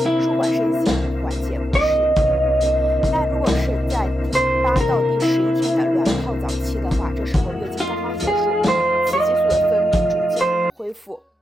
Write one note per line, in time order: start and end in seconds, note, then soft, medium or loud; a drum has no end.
0.00 0.83 C3 medium
0.00 2.12 D3 medium
0.00 2.12 A#3 medium
0.00 2.13 C4 medium
0.00 2.12 E4 medium
0.06 0.87 E4 loud
0.43 closed hi-hat medium
0.85 2.12 C2 medium
0.85 snare loud
0.85 closed hi-hat medium
1.31 closed hi-hat soft
1.73 4.30 D#5 medium
1.73 kick medium
1.73 closed hi-hat medium
2.16 2.99 C2 medium
2.16 2.60 B3 medium
2.16 2.60 C#4 medium
2.16 2.61 D#4 medium
2.16 2.60 F4 medium
2.16 kick loud
2.16 closed hi-hat medium
2.61 7.32 D3 medium
2.61 7.32 A#3 medium
2.61 7.32 C4 medium
2.61 7.32 E4 medium
2.61 closed hi-hat medium
3.03 3.43 C2 medium
3.03 kick medium
3.03 closed hi-hat medium
3.46 4.29 C2 medium
3.46 snare loud
3.46 closed hi-hat medium
3.90 closed hi-hat medium
4.32 4.72 C2 medium
4.32 4.76 C5 medium
4.32 closed hi-hat medium
4.76 6.01 C3 loud
4.76 kick medium
4.76 closed hi-hat medium
4.81 5.20 A#4 medium
5.20 6.04 E4 medium
5.20 closed hi-hat medium
5.62 closed hi-hat medium
6.05 7.31 C2 medium
6.05 snare loud
6.05 closed hi-hat medium
6.49 closed hi-hat medium
6.91 kick medium
6.91 closed hi-hat medium
7.33 8.16 F2 medium
7.33 7.79 G#3 medium
7.33 7.79 A#3 medium
7.33 7.79 E4 medium
7.33 7.79 F#4 medium
7.33 kick loud
7.33 closed hi-hat medium
7.77 10.70 F3 medium
7.77 10.70 A3 medium
7.77 10.70 D#4 medium
7.77 10.70 F4 medium
7.77 8.21 F4 loud
7.77 closed hi-hat medium
8.20 8.61 F2 medium
8.20 closed hi-hat medium
8.27 8.66 G#4 medium
8.63 9.46 F2 medium
8.63 snare loud
8.63 closed hi-hat medium
8.68 9.08 C5 loud
9.07 closed hi-hat medium
9.13 10.36 D#5 medium
9.50 9.90 F2 medium
9.50 closed hi-hat medium
9.93 10.70 F3 loud
9.93 kick medium
9.93 closed hi-hat medium
10.36 closed hi-hat medium
10.41 10.70 C5 medium